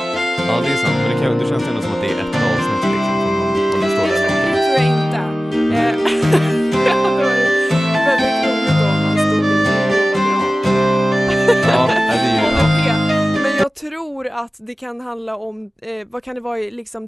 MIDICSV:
0, 0, Header, 1, 3, 480
1, 0, Start_track
1, 0, Tempo, 488998
1, 849, Time_signature, 4, 2, 24, 8
1, 13385, End_track
2, 0, Start_track
2, 0, Title_t, "Fiddle"
2, 0, Program_c, 0, 110
2, 0, Note_on_c, 0, 76, 90
2, 144, Note_off_c, 0, 76, 0
2, 155, Note_on_c, 0, 77, 93
2, 589, Note_off_c, 0, 77, 0
2, 624, Note_on_c, 0, 77, 88
2, 1062, Note_off_c, 0, 77, 0
2, 2288, Note_on_c, 0, 74, 75
2, 2544, Note_on_c, 0, 72, 83
2, 2558, Note_off_c, 0, 74, 0
2, 3750, Note_on_c, 0, 76, 90
2, 3765, Note_off_c, 0, 72, 0
2, 3975, Note_off_c, 0, 76, 0
2, 3993, Note_on_c, 0, 74, 87
2, 4423, Note_off_c, 0, 74, 0
2, 4460, Note_on_c, 0, 79, 101
2, 4896, Note_off_c, 0, 79, 0
2, 6604, Note_on_c, 0, 72, 92
2, 7048, Note_off_c, 0, 72, 0
2, 7089, Note_on_c, 0, 74, 91
2, 7531, Note_off_c, 0, 74, 0
2, 7560, Note_on_c, 0, 76, 96
2, 7796, Note_on_c, 0, 81, 102
2, 7811, Note_off_c, 0, 76, 0
2, 8034, Note_on_c, 0, 79, 102
2, 8049, Note_off_c, 0, 81, 0
2, 8278, Note_on_c, 0, 77, 99
2, 8293, Note_off_c, 0, 79, 0
2, 8991, Note_off_c, 0, 77, 0
2, 8997, Note_on_c, 0, 75, 95
2, 9222, Note_off_c, 0, 75, 0
2, 9244, Note_on_c, 0, 74, 90
2, 9690, Note_off_c, 0, 74, 0
2, 9722, Note_on_c, 0, 74, 97
2, 9946, Note_off_c, 0, 74, 0
2, 9956, Note_on_c, 0, 72, 88
2, 10295, Note_off_c, 0, 72, 0
2, 10431, Note_on_c, 0, 72, 93
2, 10913, Note_on_c, 0, 74, 95
2, 10928, Note_off_c, 0, 72, 0
2, 11415, Note_on_c, 0, 76, 90
2, 11430, Note_off_c, 0, 74, 0
2, 11652, Note_off_c, 0, 76, 0
2, 11659, Note_on_c, 0, 81, 96
2, 11887, Note_on_c, 0, 79, 96
2, 11901, Note_off_c, 0, 81, 0
2, 12154, Note_on_c, 0, 77, 109
2, 12169, Note_off_c, 0, 79, 0
2, 12853, Note_on_c, 0, 75, 96
2, 12868, Note_off_c, 0, 77, 0
2, 13111, Note_on_c, 0, 74, 86
2, 13126, Note_off_c, 0, 75, 0
2, 13385, Note_off_c, 0, 74, 0
2, 13385, End_track
3, 0, Start_track
3, 0, Title_t, "Steel-string acoustic guitar"
3, 0, Program_c, 1, 25
3, 0, Note_on_c, 1, 53, 52
3, 0, Note_on_c, 1, 60, 51
3, 0, Note_on_c, 1, 65, 60
3, 0, Note_on_c, 1, 69, 56
3, 117, Note_off_c, 1, 69, 0
3, 127, Note_off_c, 1, 65, 0
3, 128, Note_on_c, 1, 69, 50
3, 132, Note_off_c, 1, 53, 0
3, 136, Note_off_c, 1, 60, 0
3, 139, Note_on_c, 1, 65, 45
3, 150, Note_on_c, 1, 60, 40
3, 366, Note_off_c, 1, 60, 0
3, 366, Note_off_c, 1, 65, 0
3, 369, Note_off_c, 1, 69, 0
3, 369, Note_on_c, 1, 53, 65
3, 378, Note_on_c, 1, 60, 76
3, 378, Note_on_c, 1, 65, 73
3, 383, Note_on_c, 1, 69, 74
3, 588, Note_off_c, 1, 69, 0
3, 600, Note_off_c, 1, 65, 0
3, 600, Note_on_c, 1, 69, 52
3, 609, Note_off_c, 1, 53, 0
3, 612, Note_on_c, 1, 65, 49
3, 614, Note_off_c, 1, 60, 0
3, 624, Note_on_c, 1, 60, 43
3, 836, Note_on_c, 1, 46, 74
3, 840, Note_off_c, 1, 60, 0
3, 842, Note_on_c, 1, 50, 68
3, 844, Note_off_c, 1, 69, 0
3, 844, Note_on_c, 1, 53, 64
3, 850, Note_off_c, 1, 65, 0
3, 852, Note_on_c, 1, 60, 81
3, 855, Note_on_c, 1, 70, 78
3, 856, Note_on_c, 1, 62, 74
3, 1547, Note_off_c, 1, 70, 0
3, 1559, Note_on_c, 1, 70, 55
3, 1560, Note_off_c, 1, 46, 0
3, 1563, Note_off_c, 1, 50, 0
3, 1564, Note_off_c, 1, 53, 0
3, 1566, Note_off_c, 1, 62, 0
3, 1570, Note_on_c, 1, 62, 57
3, 1572, Note_off_c, 1, 60, 0
3, 1576, Note_on_c, 1, 60, 48
3, 1585, Note_on_c, 1, 53, 46
3, 1777, Note_off_c, 1, 53, 0
3, 1788, Note_off_c, 1, 60, 0
3, 1789, Note_on_c, 1, 53, 65
3, 1793, Note_off_c, 1, 62, 0
3, 1800, Note_on_c, 1, 60, 70
3, 1802, Note_off_c, 1, 70, 0
3, 1804, Note_on_c, 1, 62, 68
3, 1813, Note_on_c, 1, 70, 69
3, 2028, Note_off_c, 1, 70, 0
3, 2034, Note_off_c, 1, 62, 0
3, 2036, Note_off_c, 1, 53, 0
3, 2040, Note_on_c, 1, 70, 51
3, 2042, Note_off_c, 1, 60, 0
3, 2045, Note_on_c, 1, 62, 52
3, 2054, Note_on_c, 1, 60, 50
3, 2059, Note_on_c, 1, 53, 46
3, 2275, Note_off_c, 1, 53, 0
3, 2280, Note_off_c, 1, 62, 0
3, 2281, Note_off_c, 1, 60, 0
3, 2281, Note_off_c, 1, 70, 0
3, 2283, Note_on_c, 1, 46, 67
3, 2287, Note_on_c, 1, 50, 76
3, 2287, Note_on_c, 1, 53, 74
3, 2292, Note_on_c, 1, 60, 78
3, 2292, Note_on_c, 1, 62, 76
3, 2296, Note_on_c, 1, 70, 78
3, 2507, Note_off_c, 1, 70, 0
3, 2519, Note_off_c, 1, 62, 0
3, 2519, Note_on_c, 1, 70, 50
3, 2522, Note_off_c, 1, 46, 0
3, 2524, Note_off_c, 1, 53, 0
3, 2524, Note_off_c, 1, 60, 0
3, 2525, Note_off_c, 1, 50, 0
3, 2531, Note_on_c, 1, 62, 53
3, 2536, Note_on_c, 1, 60, 48
3, 2543, Note_on_c, 1, 53, 42
3, 2759, Note_off_c, 1, 62, 0
3, 2760, Note_off_c, 1, 70, 0
3, 2762, Note_on_c, 1, 48, 70
3, 2764, Note_off_c, 1, 53, 0
3, 2767, Note_off_c, 1, 60, 0
3, 2768, Note_on_c, 1, 55, 75
3, 2771, Note_on_c, 1, 62, 73
3, 2773, Note_on_c, 1, 64, 83
3, 2778, Note_on_c, 1, 67, 80
3, 3478, Note_off_c, 1, 67, 0
3, 3481, Note_off_c, 1, 48, 0
3, 3482, Note_on_c, 1, 67, 59
3, 3485, Note_off_c, 1, 62, 0
3, 3486, Note_off_c, 1, 64, 0
3, 3496, Note_on_c, 1, 64, 52
3, 3504, Note_on_c, 1, 62, 50
3, 3721, Note_off_c, 1, 67, 0
3, 3728, Note_off_c, 1, 62, 0
3, 3728, Note_off_c, 1, 64, 0
3, 3729, Note_off_c, 1, 55, 0
3, 3732, Note_on_c, 1, 55, 52
3, 3740, Note_on_c, 1, 62, 55
3, 3749, Note_on_c, 1, 64, 65
3, 3762, Note_on_c, 1, 67, 66
3, 3947, Note_off_c, 1, 67, 0
3, 3959, Note_on_c, 1, 67, 54
3, 3965, Note_off_c, 1, 64, 0
3, 3966, Note_off_c, 1, 55, 0
3, 3970, Note_off_c, 1, 62, 0
3, 3977, Note_on_c, 1, 64, 52
3, 3986, Note_on_c, 1, 62, 39
3, 4199, Note_off_c, 1, 62, 0
3, 4199, Note_off_c, 1, 67, 0
3, 4200, Note_off_c, 1, 64, 0
3, 4206, Note_on_c, 1, 48, 71
3, 4211, Note_on_c, 1, 55, 71
3, 4211, Note_on_c, 1, 62, 80
3, 4212, Note_on_c, 1, 64, 86
3, 4220, Note_on_c, 1, 67, 83
3, 4434, Note_off_c, 1, 67, 0
3, 4442, Note_off_c, 1, 48, 0
3, 4442, Note_off_c, 1, 64, 0
3, 4445, Note_off_c, 1, 55, 0
3, 4445, Note_off_c, 1, 62, 0
3, 4446, Note_on_c, 1, 67, 53
3, 4454, Note_on_c, 1, 64, 51
3, 4468, Note_on_c, 1, 62, 42
3, 4681, Note_on_c, 1, 51, 72
3, 4682, Note_off_c, 1, 67, 0
3, 4686, Note_off_c, 1, 64, 0
3, 4688, Note_on_c, 1, 55, 74
3, 4689, Note_off_c, 1, 62, 0
3, 4692, Note_on_c, 1, 58, 71
3, 4696, Note_on_c, 1, 63, 82
3, 4696, Note_on_c, 1, 67, 78
3, 5400, Note_off_c, 1, 51, 0
3, 5400, Note_off_c, 1, 67, 0
3, 5403, Note_off_c, 1, 55, 0
3, 5405, Note_off_c, 1, 58, 0
3, 5407, Note_off_c, 1, 63, 0
3, 5412, Note_on_c, 1, 67, 56
3, 5421, Note_on_c, 1, 63, 57
3, 5436, Note_on_c, 1, 58, 51
3, 5640, Note_on_c, 1, 55, 58
3, 5643, Note_off_c, 1, 58, 0
3, 5645, Note_off_c, 1, 67, 0
3, 5650, Note_off_c, 1, 63, 0
3, 5654, Note_on_c, 1, 58, 68
3, 5660, Note_on_c, 1, 63, 63
3, 5667, Note_on_c, 1, 67, 73
3, 5858, Note_off_c, 1, 67, 0
3, 5870, Note_on_c, 1, 67, 59
3, 5873, Note_off_c, 1, 63, 0
3, 5879, Note_off_c, 1, 55, 0
3, 5885, Note_on_c, 1, 63, 57
3, 5886, Note_off_c, 1, 58, 0
3, 5901, Note_on_c, 1, 58, 42
3, 6105, Note_off_c, 1, 58, 0
3, 6105, Note_off_c, 1, 63, 0
3, 6107, Note_on_c, 1, 51, 93
3, 6108, Note_on_c, 1, 55, 85
3, 6109, Note_off_c, 1, 67, 0
3, 6117, Note_on_c, 1, 58, 85
3, 6117, Note_on_c, 1, 63, 97
3, 6121, Note_on_c, 1, 67, 92
3, 6346, Note_off_c, 1, 67, 0
3, 6353, Note_off_c, 1, 51, 0
3, 6353, Note_off_c, 1, 55, 0
3, 6358, Note_off_c, 1, 58, 0
3, 6358, Note_off_c, 1, 63, 0
3, 6358, Note_on_c, 1, 67, 60
3, 6375, Note_on_c, 1, 63, 55
3, 6385, Note_on_c, 1, 58, 49
3, 6591, Note_on_c, 1, 48, 76
3, 6595, Note_on_c, 1, 55, 77
3, 6598, Note_off_c, 1, 67, 0
3, 6602, Note_off_c, 1, 58, 0
3, 6603, Note_off_c, 1, 63, 0
3, 6606, Note_on_c, 1, 60, 82
3, 6607, Note_on_c, 1, 62, 84
3, 6608, Note_on_c, 1, 67, 87
3, 7302, Note_off_c, 1, 67, 0
3, 7314, Note_on_c, 1, 67, 53
3, 7315, Note_off_c, 1, 48, 0
3, 7315, Note_off_c, 1, 62, 0
3, 7317, Note_off_c, 1, 55, 0
3, 7327, Note_on_c, 1, 62, 46
3, 7334, Note_off_c, 1, 60, 0
3, 7338, Note_on_c, 1, 60, 42
3, 7553, Note_on_c, 1, 45, 80
3, 7556, Note_off_c, 1, 60, 0
3, 7556, Note_off_c, 1, 67, 0
3, 7562, Note_on_c, 1, 52, 81
3, 7563, Note_off_c, 1, 62, 0
3, 7566, Note_on_c, 1, 57, 77
3, 7567, Note_on_c, 1, 60, 86
3, 7570, Note_on_c, 1, 64, 80
3, 7573, Note_on_c, 1, 69, 77
3, 7787, Note_off_c, 1, 69, 0
3, 7793, Note_off_c, 1, 64, 0
3, 7796, Note_off_c, 1, 45, 0
3, 7798, Note_on_c, 1, 69, 49
3, 7800, Note_off_c, 1, 52, 0
3, 7803, Note_off_c, 1, 57, 0
3, 7803, Note_off_c, 1, 60, 0
3, 7804, Note_on_c, 1, 64, 53
3, 7814, Note_on_c, 1, 60, 45
3, 7821, Note_on_c, 1, 57, 43
3, 8018, Note_off_c, 1, 57, 0
3, 8028, Note_off_c, 1, 60, 0
3, 8029, Note_on_c, 1, 57, 66
3, 8036, Note_off_c, 1, 64, 0
3, 8039, Note_off_c, 1, 69, 0
3, 8040, Note_on_c, 1, 60, 61
3, 8048, Note_on_c, 1, 64, 62
3, 8051, Note_on_c, 1, 69, 63
3, 8254, Note_off_c, 1, 69, 0
3, 8265, Note_off_c, 1, 64, 0
3, 8266, Note_on_c, 1, 69, 55
3, 8270, Note_off_c, 1, 60, 0
3, 8275, Note_off_c, 1, 57, 0
3, 8277, Note_on_c, 1, 64, 46
3, 8282, Note_on_c, 1, 60, 46
3, 8292, Note_on_c, 1, 57, 42
3, 8508, Note_on_c, 1, 44, 74
3, 8513, Note_off_c, 1, 69, 0
3, 8516, Note_on_c, 1, 51, 80
3, 8518, Note_off_c, 1, 57, 0
3, 8519, Note_off_c, 1, 64, 0
3, 8521, Note_off_c, 1, 60, 0
3, 8522, Note_on_c, 1, 56, 79
3, 8531, Note_on_c, 1, 60, 78
3, 8542, Note_on_c, 1, 63, 85
3, 8547, Note_on_c, 1, 68, 78
3, 9462, Note_off_c, 1, 51, 0
3, 9466, Note_on_c, 1, 48, 71
3, 9473, Note_off_c, 1, 56, 0
3, 9474, Note_off_c, 1, 60, 0
3, 9476, Note_off_c, 1, 44, 0
3, 9477, Note_off_c, 1, 63, 0
3, 9477, Note_on_c, 1, 55, 78
3, 9478, Note_on_c, 1, 60, 83
3, 9481, Note_on_c, 1, 62, 89
3, 9487, Note_off_c, 1, 68, 0
3, 9491, Note_on_c, 1, 67, 86
3, 9702, Note_off_c, 1, 67, 0
3, 9712, Note_off_c, 1, 62, 0
3, 9714, Note_off_c, 1, 48, 0
3, 9714, Note_on_c, 1, 67, 56
3, 9720, Note_off_c, 1, 55, 0
3, 9720, Note_off_c, 1, 60, 0
3, 9724, Note_on_c, 1, 62, 44
3, 9734, Note_on_c, 1, 60, 46
3, 9951, Note_off_c, 1, 60, 0
3, 9957, Note_on_c, 1, 55, 58
3, 9958, Note_off_c, 1, 67, 0
3, 9963, Note_on_c, 1, 60, 69
3, 9964, Note_off_c, 1, 62, 0
3, 9977, Note_on_c, 1, 62, 67
3, 9980, Note_on_c, 1, 67, 67
3, 10191, Note_off_c, 1, 67, 0
3, 10200, Note_off_c, 1, 55, 0
3, 10203, Note_off_c, 1, 60, 0
3, 10203, Note_off_c, 1, 62, 0
3, 10203, Note_on_c, 1, 67, 53
3, 10215, Note_on_c, 1, 62, 45
3, 10226, Note_on_c, 1, 60, 45
3, 10438, Note_on_c, 1, 48, 74
3, 10444, Note_off_c, 1, 67, 0
3, 10450, Note_off_c, 1, 60, 0
3, 10450, Note_off_c, 1, 62, 0
3, 10451, Note_on_c, 1, 55, 80
3, 10462, Note_on_c, 1, 60, 90
3, 10469, Note_on_c, 1, 62, 90
3, 10477, Note_on_c, 1, 67, 90
3, 11404, Note_off_c, 1, 48, 0
3, 11411, Note_off_c, 1, 55, 0
3, 11411, Note_on_c, 1, 45, 78
3, 11413, Note_on_c, 1, 52, 74
3, 11416, Note_off_c, 1, 60, 0
3, 11416, Note_on_c, 1, 57, 73
3, 11418, Note_off_c, 1, 67, 0
3, 11419, Note_on_c, 1, 60, 84
3, 11420, Note_off_c, 1, 62, 0
3, 11422, Note_on_c, 1, 69, 80
3, 11424, Note_on_c, 1, 64, 80
3, 11634, Note_off_c, 1, 69, 0
3, 11645, Note_off_c, 1, 64, 0
3, 11646, Note_on_c, 1, 69, 51
3, 11650, Note_off_c, 1, 45, 0
3, 11651, Note_off_c, 1, 52, 0
3, 11652, Note_off_c, 1, 60, 0
3, 11653, Note_off_c, 1, 57, 0
3, 11657, Note_on_c, 1, 64, 48
3, 11664, Note_on_c, 1, 60, 46
3, 11672, Note_on_c, 1, 57, 41
3, 11871, Note_off_c, 1, 57, 0
3, 11882, Note_off_c, 1, 60, 0
3, 11883, Note_on_c, 1, 57, 59
3, 11888, Note_off_c, 1, 69, 0
3, 11893, Note_off_c, 1, 64, 0
3, 11894, Note_on_c, 1, 60, 61
3, 11906, Note_on_c, 1, 64, 64
3, 11910, Note_on_c, 1, 69, 75
3, 12105, Note_off_c, 1, 69, 0
3, 12114, Note_off_c, 1, 64, 0
3, 12117, Note_on_c, 1, 69, 48
3, 12121, Note_off_c, 1, 60, 0
3, 12125, Note_on_c, 1, 64, 49
3, 12127, Note_off_c, 1, 57, 0
3, 12133, Note_on_c, 1, 60, 46
3, 12141, Note_on_c, 1, 57, 41
3, 12355, Note_off_c, 1, 60, 0
3, 12360, Note_off_c, 1, 57, 0
3, 12360, Note_on_c, 1, 44, 77
3, 12362, Note_on_c, 1, 51, 85
3, 12364, Note_on_c, 1, 56, 83
3, 12365, Note_off_c, 1, 69, 0
3, 12367, Note_on_c, 1, 60, 85
3, 12369, Note_off_c, 1, 64, 0
3, 12374, Note_on_c, 1, 63, 83
3, 12375, Note_on_c, 1, 68, 81
3, 13082, Note_off_c, 1, 68, 0
3, 13089, Note_off_c, 1, 44, 0
3, 13090, Note_off_c, 1, 51, 0
3, 13091, Note_off_c, 1, 56, 0
3, 13093, Note_off_c, 1, 63, 0
3, 13094, Note_on_c, 1, 68, 52
3, 13105, Note_on_c, 1, 63, 49
3, 13110, Note_off_c, 1, 60, 0
3, 13114, Note_on_c, 1, 60, 46
3, 13118, Note_on_c, 1, 56, 37
3, 13327, Note_off_c, 1, 60, 0
3, 13331, Note_on_c, 1, 48, 79
3, 13332, Note_off_c, 1, 56, 0
3, 13335, Note_off_c, 1, 68, 0
3, 13336, Note_on_c, 1, 55, 79
3, 13339, Note_on_c, 1, 60, 86
3, 13341, Note_off_c, 1, 63, 0
3, 13347, Note_on_c, 1, 62, 80
3, 13352, Note_on_c, 1, 67, 83
3, 13385, Note_off_c, 1, 48, 0
3, 13385, Note_off_c, 1, 55, 0
3, 13385, Note_off_c, 1, 60, 0
3, 13385, Note_off_c, 1, 62, 0
3, 13385, Note_off_c, 1, 67, 0
3, 13385, End_track
0, 0, End_of_file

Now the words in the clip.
Ja det är sant, men det, kan, det känns ändå som att det är ett avsnitt liksom som man, man står Det, där tro- naken det tror jag inte. Eh, det hade varit väldigt roligt då om man stod en timme och bara ja, Ja, det är ju, ja. Men jag tror att det kan handla om, eh, vad kan det vara i liksom